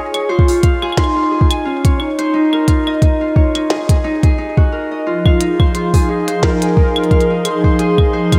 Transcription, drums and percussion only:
0.14 closed hi-hat medium
0.14 claves medium
0.39 kick loud
0.48 open hi-hat medium
0.63 kick loud
0.63 closed hi-hat loud
0.82 claves medium
0.92 claves soft
0.97 kick loud
0.97 snare loud
0.97 closed hi-hat medium
1.04 claves soft
1.41 kick loud
1.51 closed hi-hat medium
1.51 claves medium
1.85 kick loud
1.85 closed hi-hat medium
2.00 claves medium
2.19 closed hi-hat medium
2.53 claves medium
2.68 kick loud
2.68 closed hi-hat medium
2.87 claves medium
3.02 kick loud
3.02 closed hi-hat medium
3.36 kick loud
3.55 closed hi-hat medium
3.55 claves medium
3.70 snare loud
3.89 kick loud
3.89 closed hi-hat medium
4.23 kick loud
4.23 closed hi-hat medium
4.57 kick loud
5.26 kick loud
5.26 claves medium
5.41 closed hi-hat medium
5.60 kick loud
5.60 claves medium
5.75 closed hi-hat medium
5.94 kick loud
5.94 open hi-hat medium
6.28 closed hi-hat medium
6.43 kick loud
6.43 snare loud
6.62 closed hi-hat medium
6.77 kick loud
6.96 closed hi-hat soft
6.96 claves medium
7.04 closed hi-hat soft
7.11 kick loud
7.11 closed hi-hat soft
7.21 closed hi-hat soft
7.45 closed hi-hat medium
7.45 claves medium
7.64 kick loud
7.79 closed hi-hat soft
7.98 kick loud
7.98 claves medium
8.32 kick loud
8.32 closed hi-hat medium
8.32 claves medium

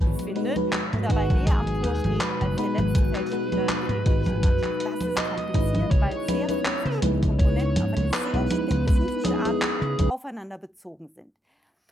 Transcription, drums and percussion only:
0.19 closed hi-hat soft
0.19 high conga soft
0.36 closed hi-hat soft
0.56 closed hi-hat soft
0.56 high conga medium
0.73 clap loud
0.73 closed hi-hat medium
0.73 high conga soft
0.93 closed hi-hat soft
0.93 high conga soft
1.10 kick medium
1.10 closed hi-hat medium
1.30 kick loud
1.30 closed hi-hat soft
1.30 high conga medium
1.47 kick loud
1.47 closed hi-hat medium
1.47 high conga soft
1.67 closed hi-hat soft
1.67 high conga soft
1.84 closed hi-hat medium
2.04 closed hi-hat soft
2.04 high conga medium
2.21 clap loud
2.21 closed hi-hat medium
2.21 high conga soft
2.41 closed hi-hat soft
2.41 high conga soft
2.58 closed hi-hat medium
2.78 closed hi-hat soft
2.78 high conga medium
2.95 kick loud
2.95 closed hi-hat medium
2.95 high conga soft
3.15 clap soft
3.15 closed hi-hat soft
3.15 high conga soft
3.32 closed hi-hat soft
3.52 closed hi-hat soft
3.52 high conga medium
3.69 clap loud
3.69 closed hi-hat medium
3.69 high conga soft
3.89 closed hi-hat soft
3.89 high conga soft
4.06 kick loud
4.06 closed hi-hat medium
4.26 closed hi-hat soft
4.26 high conga medium
4.43 kick loud
4.43 closed hi-hat medium
4.43 high conga soft
4.63 clap soft
4.63 closed hi-hat soft
4.63 high conga soft
4.80 closed hi-hat medium
5.01 closed hi-hat soft
5.01 high conga medium
5.17 clap loud
5.17 closed hi-hat medium
5.17 high conga soft
5.38 closed hi-hat soft
5.38 high conga soft
5.54 kick medium
5.54 closed hi-hat medium
5.75 closed hi-hat soft
5.75 high conga medium
5.91 kick loud
5.91 closed hi-hat medium
5.91 high conga soft
6.11 closed hi-hat soft
6.28 closed hi-hat medium
6.28 high conga medium
6.49 closed hi-hat medium
6.49 high conga soft
6.65 clap loud
6.65 closed hi-hat medium
6.65 high conga soft
6.86 closed hi-hat soft
7.02 closed hi-hat medium
7.02 high conga medium
7.23 kick medium
7.23 closed hi-hat medium
7.23 high conga soft
7.39 kick loud
7.39 closed hi-hat medium
7.39 high conga soft
7.60 closed hi-hat soft
7.76 closed hi-hat medium
7.76 high conga medium
7.97 closed hi-hat medium
7.97 high conga soft
8.13 clap loud
8.13 closed hi-hat medium
8.13 high conga soft
8.34 closed hi-hat soft
8.50 closed hi-hat loud
8.50 high conga medium
8.71 closed hi-hat medium
8.71 high conga soft
8.88 kick loud
8.88 closed hi-hat medium
8.88 high conga soft
9.08 closed hi-hat soft
9.25 closed hi-hat loud
9.25 high conga medium
9.45 closed hi-hat medium
9.45 high conga soft
9.62 clap loud
9.62 closed hi-hat medium
9.62 high conga soft
9.82 closed hi-hat soft
9.99 kick medium
9.99 closed hi-hat medium
9.99 high conga medium

